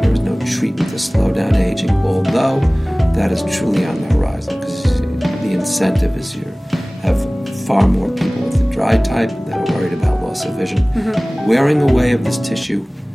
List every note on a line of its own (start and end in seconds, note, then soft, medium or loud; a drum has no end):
0.00 0.35 A2 loud
0.00 1.12 E4 medium
0.00 1.18 E5 loud
0.00 kick loud
0.00 closed hi-hat medium
0.04 1.51 G3 medium
0.04 1.52 B3 soft
0.04 1.15 C#4 medium
0.41 0.61 B2 medium
0.41 closed hi-hat soft
0.41 shaker soft
0.77 snare loud
0.77 closed hi-hat medium
1.14 1.78 A2 medium
1.14 1.25 C#4 medium
1.14 1.23 C#5 medium
1.14 kick medium
1.14 shaker soft
1.51 1.85 G3 soft
1.51 1.86 B3 soft
1.51 1.86 C#4 soft
1.51 1.87 E4 medium
1.51 1.90 E5 medium
1.51 kick medium
1.51 closed hi-hat medium
1.88 2.21 G2 medium
1.88 2.24 G4 medium
1.88 2.23 G5 loud
1.88 kick medium
1.88 closed hi-hat soft
1.88 shaker soft
2.25 2.48 E4 medium
2.25 2.47 E5 loud
2.25 snare loud
2.25 closed hi-hat medium
2.49 2.84 G4 medium
2.49 2.87 G5 medium
2.62 2.95 D#2 medium
2.62 kick medium
2.62 shaker soft
2.86 3.00 F#4 medium
2.86 3.00 F#5 medium
2.99 4.07 E2 medium
2.99 3.30 E4 medium
2.99 3.29 E5 medium
2.99 kick loud
2.99 closed hi-hat medium
3.32 3.37 C#5 medium
3.37 5.92 F#3 medium
3.37 5.93 G3 medium
3.37 4.45 D4 medium
3.37 4.51 D5 medium
3.37 closed hi-hat soft
3.37 shaker soft
3.74 snare loud
3.74 closed hi-hat medium
4.10 4.43 D2 medium
4.10 kick medium
4.10 shaker soft
4.48 4.83 C#4 medium
4.48 4.86 C#5 medium
4.48 closed hi-hat medium
4.84 5.17 D2 loud
4.84 5.20 B3 medium
4.84 5.23 B4 medium
4.84 kick medium
4.84 closed hi-hat soft
4.84 shaker soft
5.21 5.57 D4 medium
5.21 5.57 D5 medium
5.21 snare loud
5.21 closed hi-hat medium
5.59 5.66 D4 medium
5.59 5.64 D5 medium
5.59 shaker soft
5.83 7.04 E4 medium
5.83 7.11 E5 loud
5.95 kick loud
5.95 closed hi-hat medium
6.33 closed hi-hat soft
6.33 shaker soft
6.70 snare loud
6.70 closed hi-hat medium
7.07 7.60 G3 medium
7.07 7.61 B3 soft
7.07 8.01 C#4 medium
7.07 8.07 C#5 medium
7.07 kick medium
7.07 shaker soft
7.46 closed hi-hat medium
7.80 kick medium
7.80 closed hi-hat medium
7.80 shaker soft
8.05 8.18 B3 medium
8.05 8.17 B4 medium
8.17 8.41 B3 medium
8.17 8.40 B4 medium
8.17 snare loud
8.17 closed hi-hat medium
8.42 8.77 C#4 medium
8.42 8.80 C#5 medium
8.55 kick medium
8.55 shaker soft
8.79 8.87 E4 medium
8.79 8.87 E5 medium
8.87 8.92 D#5 medium
8.92 9.45 F#3 medium
8.92 9.46 G3 soft
8.92 9.46 D4 medium
8.92 9.49 E4 medium
8.92 9.54 E5 medium
8.92 kick medium
8.92 closed hi-hat medium
9.29 closed hi-hat soft
9.29 shaker soft
9.53 10.01 G4 medium
9.53 10.05 G5 medium
9.66 snare loud
9.66 closed hi-hat medium
10.03 10.38 F#4 medium
10.03 10.37 F#5 medium
10.03 kick medium
10.03 shaker soft
10.40 11.11 E4 medium
10.40 11.12 E5 medium
10.40 closed hi-hat medium
10.77 kick medium
10.77 closed hi-hat medium
10.77 shaker soft
11.14 11.21 E4 medium
11.14 11.19 E5 medium
11.14 snare loud
11.14 closed hi-hat medium
11.38 11.73 G4 medium
11.38 11.76 G5 medium
11.52 shaker soft
11.75 11.88 F#4 medium
11.75 11.89 F#5 medium
11.88 12.20 A2 loud
11.88 12.66 G3 medium
11.88 12.66 B3 medium
11.88 12.25 C#4 medium
11.88 12.23 E4 medium
11.88 12.26 E5 medium
11.88 kick loud
11.88 closed hi-hat medium
12.25 12.46 B2 medium
12.25 12.61 C#4 medium
12.25 12.64 C#5 medium
12.25 closed hi-hat soft
12.25 shaker soft
12.62 12.66 A4 medium
12.62 closed hi-hat medium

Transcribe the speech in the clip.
There is no treatment to slow down aging, although that is truly on the horizon because the incentive is you have far more people with the dry type that are worried about loss of vision. Mm-hmm. Wearing away of this tissue